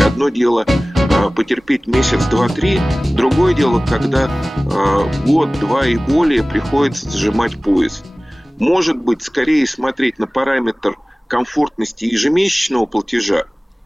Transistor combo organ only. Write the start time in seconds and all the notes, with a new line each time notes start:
0.67 G#3 B3 C#4
0.96 G#3 B3 C#4
1.09 G#3 B3 C#4
1.93 E3 B3 D#4
2.75 E3 B3 D#4
3.46 E3 B3 D#4
4.16 E3 B3 D#4
4.99 E3 B3 D#4
5.69 E3 B3 D#4
6.37 E3 B3 E4
7.21 E3 B3 D#4
7.89 E3 B3 D#4
8.59 E3 B3 D#4
9.41 E3 B3 F#4
10.10 E3 B3 D#4